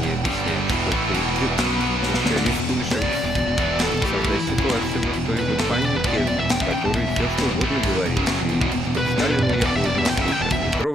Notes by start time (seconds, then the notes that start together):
Already playing: E4 B4 F#5 G5
0.03 E1 E2 B2, crash
0.24 G1 G2 D3 G3 D4 A4, kick, crash
0.48 crash
0.68 E1 E2 B2 E3 E4 B4 F#5, kick, crash
0.92 A1 A2 E3 A3, kick, crash
1.13 E1 E2 B2 E3, crash
1.36 crash
1.57 B1 B2 F#3 B3 F#4 B5, snare, crash
1.81 crash
2.03 snare
2.14 snare
2.24 D2 D3 A3 D4 E4 F#5 G5, snare
2.36 snare
2.46 E1 E2 B2, kick, crash
2.58 E1 E2 B2
2.69 E1 E2 B2, crash
2.79 E1 E2 B2
2.90 E1 E2 B2 D5, snare, crash
3.02 F#1 F#2 C#3, kick
3.12 muted picked electric bass stroke, muted distorted electric guitar stroke, crash
3.24 E1 E2 B2
3.35 E1 E2 B2, kick, crash
3.46 E1 E2 B2
3.57 E1 E2 B2 E3, kick, crash
3.79 snare, crash
3.83 A4
3.91 E1 E2 B2
4.01 A1 A2 E3 A3, kick, crash
4.05 G4
4.24 kick, crash
4.29 E4
4.36 muted distorted electric guitar stroke, muted picked electric bass stroke
4.47 E1 E2 B2, crash
4.58 F#1 F#2 C#3 F#3, kick
4.69 snare, crash
4.81 E1 E2 B2
4.91 E1 E2 B2, crash
5.03 E1 E2 B2, kick
5.13 E1 E2 B2, crash
5.26 E1 E2 B2
5.37 E1 E2 B2 B4, crash
5.49 E1 E2 B2
5.58 G1 G2 D3 A4, snare, crash
5.72 E1 E2 B2 B4
5.82 D5, crash
5.94 E1 E2 B2 B4
6.04 E1 E2 B2 D5, kick, crash
6.17 E1 E2 B2 E5
6.27 E1 E2 B2 D5, crash
6.38 E1 E2 B2 E5
6.49 E1 E2 B2 G5, snare, crash
6.60 F#1 F#2 C#3 E5, kick
6.71 G5, muted distorted electric guitar stroke, muted picked electric bass stroke, crash
6.85 E1 E2 B2 A5
6.94 E1 E2 B2 E5, kick, crash
7.07 E1 E2 B2
7.16 E1 E2 B2 E3, kick, crash
7.37 snare, crash
7.51 E1 E2 B2
7.61 A1 A2 E3 A3, kick, crash
7.83 kick, crash
7.96 muted picked electric bass stroke, muted distorted electric guitar stroke
8.06 E1 E2 B2, crash
8.17 F#1 F#2 C#3 F#3, kick
8.26 snare, crash
8.40 E1 E2 B2
8.49 E1 E2 B2, crash
8.61 E1 E2 B2, kick
8.72 E1 E2 B2, crash
8.85 E1 E2 B2
8.94 E1 E2 B2 B4, crash
9.07 E1 E2 B2
9.17 G1 G2 D3 A4, snare
9.29 E1 E2 B2 B4
9.39 D5, mid tom
9.49 E2 B2, floor tom
9.53 E1 B4
9.61 E1 E2 B2 E4 B4 F#5 G5, kick, crash
9.65 D5
9.73 E1 E2 B2 E5
9.84 E1 E2 B2 D5, crash
9.95 E1 E2 B2 E5
10.05 E2 B2 G5, snare, crash
10.09 E1
10.18 F#1 F#2 C#3 E5, kick
10.28 muted distorted electric guitar stroke, crash
10.32 G5, muted picked electric bass stroke
10.41 E1 E2 B2 A5
10.50 E1 E2 B2 E5, kick, crash
10.61 E2 B2
10.65 E1
10.72 E1 E2 B2 E3, kick, crash